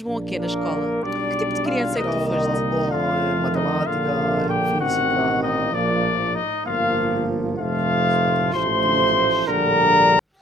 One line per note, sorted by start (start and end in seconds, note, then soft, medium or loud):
0.07 0.99 A#1 medium
0.07 1.05 A#3 medium
0.07 0.99 D4 medium
0.40 1.04 A#3 medium
0.40 1.05 A#4 medium
1.03 1.99 B1 medium
1.03 1.96 G3 medium
1.03 1.98 D4 medium
1.03 1.68 D4 medium
1.03 1.67 D5 loud
1.66 1.96 F4 medium
1.66 1.99 F5 medium
1.97 2.93 C2 medium
1.97 2.93 G3 medium
1.97 2.93 A#3 medium
1.97 2.11 D#4 medium
1.97 2.28 D#5 loud
2.28 2.90 D#4 medium
2.28 2.90 D#5 medium
2.91 3.86 F2 medium
2.91 3.41 F3 medium
2.91 3.87 A3 medium
2.91 3.57 F4 medium
2.91 3.57 F5 loud
3.39 3.88 D#3 medium
3.55 3.88 D#4 medium
3.55 3.88 D#5 loud
3.86 4.82 A#1 medium
3.86 4.82 D3 medium
3.86 4.82 A#3 medium
3.86 4.51 F4 medium
3.86 4.49 F5 loud
4.49 4.80 G4 medium
4.49 4.80 G5 loud
4.80 5.73 A1 medium
4.80 5.74 D#3 medium
4.80 5.73 C4 medium
4.80 5.41 F#4 medium
4.80 5.41 F#5 loud
5.43 5.73 D#4 medium
5.43 5.76 D#5 loud
5.73 6.38 A#1 medium
5.73 6.39 F3 medium
5.73 6.38 A#3 medium
5.73 6.34 D4 loud
5.73 6.37 D5 loud
6.34 6.68 D#4 medium
6.34 6.65 D#5 loud
6.66 7.61 G1 medium
6.66 7.54 F3 medium
6.66 7.54 A#3 medium
6.66 7.28 F4 loud
6.66 7.26 F5 loud
7.58 8.56 F1 medium
7.58 8.53 F3 medium
7.58 8.53 A3 medium
7.58 8.50 F4 loud
7.58 8.51 F5 loud
8.54 9.46 A1 loud
8.54 9.48 F3 medium
8.54 9.45 A3 medium
8.54 9.49 C5 loud
8.54 9.45 C6 loud
9.47 10.19 A#1 loud
9.47 10.19 D3 medium
9.47 10.19 G3 medium
9.47 10.19 A#4 loud
9.47 10.19 A#5 loud